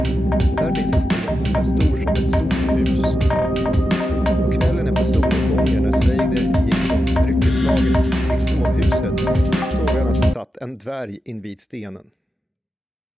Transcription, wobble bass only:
0.00 0.57 C2 loud
0.58 1.09 G1 loud
1.28 1.79 C2 medium
1.80 3.37 C2 loud
3.39 3.90 G1 loud
4.09 4.60 C2 medium
4.61 6.18 C2 loud
6.19 6.91 G1 loud
6.89 7.00 D#2 medium
6.99 7.41 C2 medium
7.42 8.99 C2 loud
9.00 9.51 G1 loud
9.70 10.22 C2 medium
10.23 10.34 C2 loud

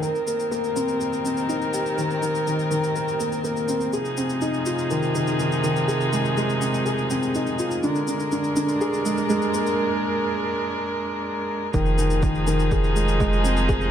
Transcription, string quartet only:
0.03 3.90 D#3 medium
0.03 3.90 C4 medium
0.03 3.90 A#4 medium
3.93 7.80 C3 medium
3.93 7.80 F3 medium
3.93 7.80 D#4 medium
3.93 7.80 G#4 medium
7.83 11.70 G#3 medium
7.83 11.70 D4 medium
7.83 11.70 A#4 medium
11.74 13.90 F3 medium
11.74 13.90 D#4 medium
11.74 13.90 G#4 medium

